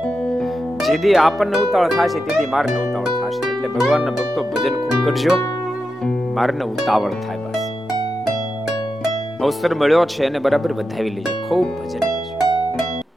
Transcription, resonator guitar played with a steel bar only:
0, 0, Header, 1, 2, 480
1, 0, Start_track
1, 0, Key_signature, 4, "major"
1, 0, Tempo, 748130
1, 1701, Time_signature, 12, 3, 24, 8
1, 8352, End_track
2, 0, Start_track
2, 0, Title_t, "Resonator guitar played with a steel bar"
2, 0, Program_c, 0, 25
2, 513, Note_on_c, 0, 76, 104
2, 732, Note_off_c, 0, 76, 0
2, 735, Note_on_c, 0, 74, 78
2, 970, Note_off_c, 0, 74, 0
2, 989, Note_on_c, 0, 71, 88
2, 1218, Note_off_c, 0, 71, 0
2, 1226, Note_on_c, 0, 67, 89
2, 1456, Note_off_c, 0, 67, 0
2, 1471, Note_on_c, 0, 76, 88
2, 1699, Note_off_c, 0, 76, 0
2, 1718, Note_on_c, 0, 74, 84
2, 1943, Note_off_c, 0, 74, 0
2, 1962, Note_on_c, 0, 71, 85
2, 2185, Note_off_c, 0, 71, 0
2, 2197, Note_on_c, 0, 67, 80
2, 2422, Note_off_c, 0, 67, 0
2, 2439, Note_on_c, 0, 74, 95
2, 2663, Note_off_c, 0, 74, 0
2, 2676, Note_on_c, 0, 74, 85
2, 2902, Note_off_c, 0, 74, 0
2, 2925, Note_on_c, 0, 71, 92
2, 3146, Note_off_c, 0, 71, 0
2, 3151, Note_on_c, 0, 67, 85
2, 3379, Note_off_c, 0, 67, 0
2, 3397, Note_on_c, 0, 66, 94
2, 3855, Note_off_c, 0, 66, 0
2, 4352, Note_on_c, 0, 73, 94
2, 4812, Note_off_c, 0, 73, 0
2, 4837, Note_on_c, 0, 76, 78
2, 5062, Note_off_c, 0, 76, 0
2, 5066, Note_on_c, 0, 78, 84
2, 5296, Note_off_c, 0, 78, 0
2, 5305, Note_on_c, 0, 76, 80
2, 5536, Note_off_c, 0, 76, 0
2, 5566, Note_on_c, 0, 73, 89
2, 5787, Note_off_c, 0, 73, 0
2, 5803, Note_on_c, 0, 76, 89
2, 6257, Note_off_c, 0, 76, 0
2, 7222, Note_on_c, 0, 73, 85
2, 7685, Note_off_c, 0, 73, 0
2, 7710, Note_on_c, 0, 76, 86
2, 7936, Note_off_c, 0, 76, 0
2, 7959, Note_on_c, 0, 78, 91
2, 8181, Note_off_c, 0, 78, 0
2, 8205, Note_on_c, 0, 76, 90
2, 8352, Note_off_c, 0, 76, 0
2, 8352, End_track
0, 0, End_of_file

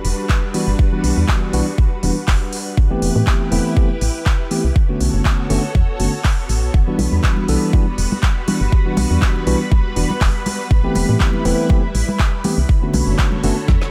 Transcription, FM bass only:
0, 0, Header, 1, 2, 480
1, 0, Start_track
1, 0, Key_signature, 1, "minor"
1, 0, Tempo, 495868
1, 766, Time_signature, 4, 2, 24, 8
1, 13458, End_track
2, 0, Start_track
2, 0, Title_t, "FM bass"
2, 0, Program_c, 0, 39
2, 45, Note_on_c, 0, 28, 91
2, 123, Note_off_c, 0, 28, 0
2, 653, Note_on_c, 0, 31, 84
2, 721, Note_off_c, 0, 31, 0
2, 1005, Note_on_c, 0, 35, 81
2, 1083, Note_off_c, 0, 35, 0
2, 1133, Note_on_c, 0, 40, 91
2, 1201, Note_off_c, 0, 40, 0
2, 1484, Note_on_c, 0, 35, 96
2, 1562, Note_off_c, 0, 35, 0
2, 1725, Note_on_c, 0, 33, 91
2, 1803, Note_off_c, 0, 33, 0
2, 1965, Note_on_c, 0, 28, 100
2, 2043, Note_off_c, 0, 28, 0
2, 2205, Note_on_c, 0, 28, 99
2, 2283, Note_off_c, 0, 28, 0
2, 2685, Note_on_c, 0, 33, 96
2, 2837, Note_off_c, 0, 33, 0
2, 2925, Note_on_c, 0, 28, 78
2, 3003, Note_off_c, 0, 28, 0
2, 3054, Note_on_c, 0, 45, 94
2, 3122, Note_off_c, 0, 45, 0
2, 3407, Note_on_c, 0, 28, 98
2, 3484, Note_off_c, 0, 28, 0
2, 3886, Note_on_c, 0, 33, 93
2, 3963, Note_off_c, 0, 33, 0
2, 4494, Note_on_c, 0, 36, 84
2, 4562, Note_off_c, 0, 36, 0
2, 4846, Note_on_c, 0, 35, 82
2, 4923, Note_off_c, 0, 35, 0
2, 4974, Note_on_c, 0, 30, 94
2, 5042, Note_off_c, 0, 30, 0
2, 5326, Note_on_c, 0, 30, 96
2, 5403, Note_off_c, 0, 30, 0
2, 5565, Note_on_c, 0, 40, 90
2, 5643, Note_off_c, 0, 40, 0
2, 5805, Note_on_c, 0, 30, 89
2, 5883, Note_off_c, 0, 30, 0
2, 6285, Note_on_c, 0, 33, 90
2, 6413, Note_on_c, 0, 35, 83
2, 6427, Note_off_c, 0, 33, 0
2, 6481, Note_off_c, 0, 35, 0
2, 6525, Note_on_c, 0, 28, 93
2, 6677, Note_off_c, 0, 28, 0
2, 6765, Note_on_c, 0, 35, 81
2, 6843, Note_off_c, 0, 35, 0
2, 6894, Note_on_c, 0, 40, 92
2, 6961, Note_off_c, 0, 40, 0
2, 7246, Note_on_c, 0, 35, 99
2, 7323, Note_off_c, 0, 35, 0
2, 7726, Note_on_c, 0, 28, 91
2, 7803, Note_off_c, 0, 28, 0
2, 8333, Note_on_c, 0, 31, 86
2, 8401, Note_off_c, 0, 31, 0
2, 8685, Note_on_c, 0, 35, 83
2, 8763, Note_off_c, 0, 35, 0
2, 8813, Note_on_c, 0, 40, 96
2, 8881, Note_off_c, 0, 40, 0
2, 9166, Note_on_c, 0, 35, 94
2, 9243, Note_off_c, 0, 35, 0
2, 9404, Note_on_c, 0, 33, 91
2, 9482, Note_off_c, 0, 33, 0
2, 9646, Note_on_c, 0, 28, 100
2, 9723, Note_off_c, 0, 28, 0
2, 9884, Note_on_c, 0, 28, 101
2, 9962, Note_off_c, 0, 28, 0
2, 10364, Note_on_c, 0, 33, 98
2, 10517, Note_off_c, 0, 33, 0
2, 10605, Note_on_c, 0, 28, 81
2, 10683, Note_off_c, 0, 28, 0
2, 10733, Note_on_c, 0, 45, 92
2, 10801, Note_off_c, 0, 45, 0
2, 11084, Note_on_c, 0, 28, 96
2, 11163, Note_off_c, 0, 28, 0
2, 11565, Note_on_c, 0, 33, 95
2, 11643, Note_off_c, 0, 33, 0
2, 12174, Note_on_c, 0, 36, 87
2, 12241, Note_off_c, 0, 36, 0
2, 12525, Note_on_c, 0, 35, 80
2, 12603, Note_off_c, 0, 35, 0
2, 12653, Note_on_c, 0, 30, 92
2, 12721, Note_off_c, 0, 30, 0
2, 13006, Note_on_c, 0, 30, 96
2, 13083, Note_off_c, 0, 30, 0
2, 13245, Note_on_c, 0, 40, 96
2, 13323, Note_off_c, 0, 40, 0
2, 13458, End_track
0, 0, End_of_file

